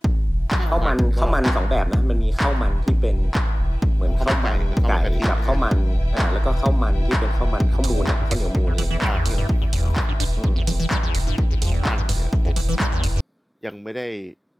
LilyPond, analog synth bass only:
\new Staff \with { instrumentName = "Analog synth bass" } { \clef bass \time 4/4 \key e \minor \tempo 4 = 127 r8 e,,8 r8 e,,8 r8 e,,8 r8 e,,8 | r8 e,,8 r8 e,,8 r8 e,,8 r8 e,,8 | r8 e,,8 r8 e,,8 r8 e,,8 r8 e,,8 | r8 e,,8 r8 e,,8 r8 e,,8 r8 e,,8 |
r8 e,,8 r8 e,,8 r8 e,,8 r8 e,,8 | r8 e,,8 r8 e,,8 r8 e,,8 r8 e,,8 | r8 e,,8 r8 e,,8 r8 e,,8 r8 e,,8 | }